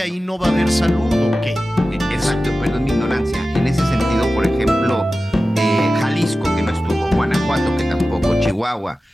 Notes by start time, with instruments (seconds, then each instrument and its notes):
0.43 upright bass D2, steel-string acoustic guitar D3 A3 C4 F4, cuban tres D4, high bongo, high conga
0.66 cuban tres F4, high conga
0.88 high bongo, high conga
1.11 upright bass A1, steel-string acoustic guitar A3 C4 F4, cuban tres D5, high conga
1.33 muted steel-string acoustic guitar stroke, high bongo, high conga
1.55 cuban tres A4, high conga
1.77 upright bass G1, steel-string acoustic guitar D3 A3 C4 F4, high bongo, low bongo, high conga
2.00 cuban tres D4, high conga
2.22 steel-string acoustic guitar D3 F3 A#3 D4 G4, high bongo, high conga
2.44 cuban tres F4, high conga
2.66 high bongo, high conga
2.88 upright bass D2, steel-string acoustic guitar F3 A#3 D4 G4, cuban tres G4, high bongo, high conga
3.11 muted steel-string acoustic guitar stroke, high bongo, high conga
3.32 upright bass D2, cuban tres F4, high bongo, high conga
3.55 upright bass C2, steel-string acoustic guitar F3 A#3 D4 G4, high bongo, low bongo, high conga
3.78 cuban tres E4, high bongo, high conga
4.00 steel-string acoustic guitar C3 E3 A#3 C4 E4, cuban tres E4, high bongo, high conga
4.22 cuban tres G4, high conga
4.44 high bongo, high conga
4.66 upright bass G2, steel-string acoustic guitar E3 A#3 C4 E4, cuban tres E5, high conga
4.89 muted steel-string acoustic guitar stroke, high bongo, high conga
5.11 cuban tres A#4, high conga
5.33 upright bass A2, steel-string acoustic guitar E3 C4 E4, high bongo, low bongo, high conga
5.56 cuban tres E4
5.78 steel-string acoustic guitar D3 G3 D4 E4, high bongo, high conga
6.00 cuban tres G4, high conga
6.22 high bongo, high conga
6.44 upright bass E2, steel-string acoustic guitar G3 D4 E4, cuban tres A4, high bongo, high conga
6.67 muted steel-string acoustic guitar stroke, high bongo, high conga
6.89 cuban tres G4, high bongo, high conga
7.11 upright bass D2, steel-string acoustic guitar D3 G3 D4 E4, low bongo, high conga
7.33 cuban tres D4, low bongo, high conga
7.56 steel-string acoustic guitar D3 A3 C4 F4, cuban tres D4, high bongo, high conga
7.78 cuban tres F4, high conga
8.00 high bongo, high conga
8.22 upright bass A1, steel-string acoustic guitar A3 C4 F4, cuban tres D5, high conga
8.45 muted steel-string acoustic guitar stroke, high bongo, high conga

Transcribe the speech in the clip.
ahí no va a haber salud o qué? E, exacto, perdón mi ignorancia. En ese sentido, por ejemplo, eh, Jalisco, que no estuvo, Guanajuato, que tampoco, Chihuahua,